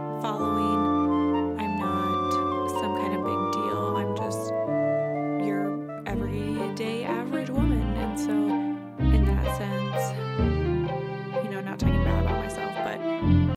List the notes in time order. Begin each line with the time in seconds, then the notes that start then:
Already playing: D3 F4 A4 D5
0.09 A3
0.25 D4
0.38 F2 F3 D4 A4 D6
0.56 A3
0.72 D4
0.86 D5
1.03 A4
1.09 C6
1.18 D5
1.33 D4 A#5
1.50 A3
1.57 A5
1.65 F3
1.81 F#2 F#3 C5 D6
1.98 A3
2.13 D4
2.29 C5
2.44 A4
2.52 C6
2.60 C5
2.76 D4 A#5
2.91 A3
3.00 C6
3.07 F#3
3.22 G2 G3 F4 A#4 D6
3.39 G3
3.55 F4 A#4
3.70 G#2 G#3 E4 B4
3.87 B3
3.94 B5
4.03 E4 B4
4.18 A2 A3 C#5 A5
4.35 A3
4.42 E5
4.50 E4 C#5
4.66 D3 D4 D5 E5
4.83 D4
4.99 D5
5.15 A4 D5 F5
5.32 D5
5.39 C5
5.48 A4
5.64 D5
5.80 D4
5.88 E5
5.97 A3
6.12 G1 G2 A#3
6.29 D3
6.37 D4
6.44 G3
6.59 D4 G4 A#4 D5
6.76 D5
6.85 G4
6.92 D4
7.07 F4 A#4 D5
7.24 D4
7.32 D#4
7.40 D3
7.55 A#1 A#2 D4
7.71 A#3
7.80 C4
7.87 G3
8.02 D4 A#4 G5
8.19 D5
8.35 D4
8.50 A#4 D5 G5
8.66 D4
8.82 A#3
8.97 C2 C3 D#4
9.13 C4
9.22 G4
9.30 G3
9.46 G4 C5 D#5 G5
9.61 C5
9.70 C5
9.78 G4
9.93 A#4 C5 D#5 G5
10.09 G4
10.17 A4
10.25 C4
10.40 D#2 D#3 G4
10.57 D#4
10.65 F4
10.72 G3
10.88 G4 C5 G5
11.04 C5
11.20 G4
11.34 C5 G5
11.51 G4
11.68 D#4
11.82 E1 E2 E3 C#4
11.99 E4
12.06 E4
12.14 A3
12.29 G4 A4 E5 G5
12.46 E5
12.54 G4
12.61 G4
12.77 F4 A4 E5 G5
12.93 G4
13.01 E4
13.08 E4
13.23 F1 F2 F3 D4
13.40 A3
13.48 C4